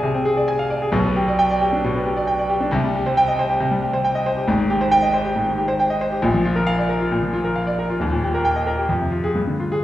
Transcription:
grand piano
Already playing: C2 C3 C4 G#4 D5 F5 G#5
0.03 C3
0.14 C4
0.25 G#4
0.37 D5
0.48 G#5
0.59 F5
0.70 D5
0.82 G#4
0.92 B1 B2
1.05 B3
1.16 G4
1.28 D5
1.39 G5
1.50 D5
1.61 G4
1.73 D4
1.84 B2
1.95 B3
2.06 G4
2.17 D5
2.27 G5
2.39 D5
2.50 G4
2.61 D4
2.71 C2 C3
2.84 G3
2.95 G4
3.06 C5
3.17 G5
3.28 D#5
3.39 C5
3.49 G4
3.60 C3
3.71 G3
3.82 G4
3.93 C5
4.04 G5
4.15 D#5
4.26 C5
4.37 G4
4.48 G#1 G#2
4.60 D#3
4.70 G4
4.81 C5
4.91 G5
5.02 D#5
5.13 C5
5.25 G4
5.36 G#2
5.47 D#3
5.57 G4
5.68 C5
5.79 G5
5.90 D#5
6.01 C5
6.12 G4
6.22 A#1 A#2
6.34 F3
6.45 F4
6.56 A#4
6.67 F5
6.78 D5
6.89 A#4
7.00 F4
7.11 A#2
7.22 F3
7.33 F4
7.44 A#4
7.56 F5
7.67 D5
7.79 A#4
7.90 F4
8.00 D#1 D#2
8.12 A#2
8.23 G4
8.34 A#4
8.45 G5
8.56 D#5
8.67 A#4
8.78 G4
8.89 F2
9.00 C3
9.12 F4
9.24 G#4
9.35 G2
9.47 D3
9.60 F4
9.72 G#4

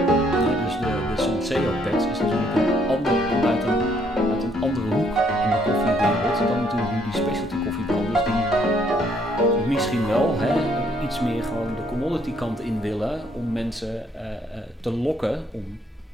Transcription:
honky-tonk piano
0.08 D#2 C#4 G#4
0.33 A#3 F#4
0.44 F#3 C#4 D#4
0.82 D2
1.18 F#3 C4 D4 E4
1.55 C#2 F3
1.92 A#3 C#4 D#4 F4
2.20 G#3 F4
2.31 G#1
2.56 F#3 D#4
2.68 A#3 C#4 D#4 F4
3.05 G2 A#3 G4
3.30 G#3 F4
3.42 G3 A#3 D#4 F4
3.67 A#3 F#4
3.80 C2
4.16 G#3 A#3 C4 E4
4.54 F2
4.91 G#3 D#4 F4
5.16 C#5 D#5 F#5
5.29 G#2
5.51 C#5 F5
5.66 G#3 C#4 F#4
5.87 D#5
5.99 G#5
6.03 A#1 D5 F5
6.24 F5
6.28 G#4 D5
6.40 G#3 A#3 D4
6.78 G#2
7.14 F#3 G#3 C#4
7.52 F2
7.89 F3 G#3 D#4
8.15 C#5 F5
8.26 G#2
8.52 F#4 D#5
8.63 F#3 G#3 C#4
8.88 F4 G#4 D5
8.99 A#1
9.37 G#3 A#3 D4 F4 A#4
9.75 G#2 F#4 C#5
10.13 F#3 G#3 C#4
10.39 C#3
10.47 A#3 F5
10.56 D#4
10.64 F4

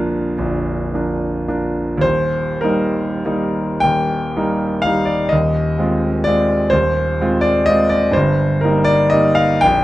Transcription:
grand piano
Already playing: A#0 A#1 F3 A#3 D4 F5
0.38 A#0 A#1
0.94 F3 A#3 D4
1.48 F3 A#3 D4
1.98 D#1 D#2 C5
2.61 G3 A#3 D#4 A#4
3.25 G3 A#3 D#4
3.80 D#1 D#2 G5
4.36 G3 A#3 D#4
4.82 G3 A#3 F5
4.86 D#4
5.05 D5
5.29 D#1 D#2 D#5
5.79 G#3 C4 F4
6.24 G#3 C4 F4 D5
6.70 D#1 D#2 C5
7.21 G#3 C4 F4
7.41 D5
7.66 G#3 C4 F4 D#5
7.89 D5
8.11 G2 C5
8.17 G1
8.61 G3 A#3 D#4 A#4
8.85 D5
9.10 G3 A#3 D#5
9.14 D#4
9.35 F5
9.61 A#0 A#1 G5

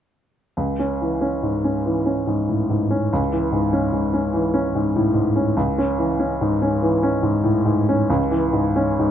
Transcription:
grand piano
0.57 C#2
0.79 C#4
1.01 E3
1.21 C#4
1.43 G#2
1.64 C#4
1.86 E3
2.06 C#4
2.27 G#2
2.49 A2
2.70 G#2
2.91 C#4
3.13 C#2
3.33 E3
3.52 G#2
3.73 C#4
3.92 G#2
4.14 C#4
4.34 E3
4.54 C#4
4.75 G#2
4.96 A2
5.14 G#2
5.36 C#4
5.57 C#2
5.78 C#4
5.98 E3
6.20 C#4
6.41 G#2
6.62 C#4
6.82 E3
7.03 C#4
7.23 G#2
7.44 A2
7.65 G#2
7.89 C#4
8.10 C#2
8.31 E3
8.53 G#2
8.76 C#4
8.99 G#2

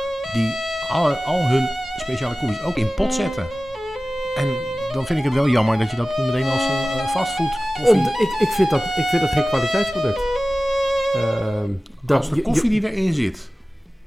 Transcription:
violin
Already playing: C#5
0.24 E5
1.10 F#5
2.00 E5
2.26 F#5
2.48 E5
2.75 C#5
3.00 C4
3.25 C5
3.51 C#5
3.75 A4
3.95 C5
4.78 C#5
4.90 D#5
5.01 E5
5.10 F#5
5.19 G#5
5.24 A5
5.32 C6
5.39 C#6
5.44 D#6
5.52 C#6
5.58 C6
5.67 A5
5.74 G#5
5.83 F#5
5.90 E5
5.98 D#5
6.39 C#4 E5
6.98 G#5
7.18 F#5
7.37 G#5
7.57 A5
7.76 F#5
7.94 G#5
8.15 B5
8.33 A5
8.54 G#5
8.75 F#5
9.37 D#5
9.54 E5
9.95 D#5
10.16 B4
10.36 C#5

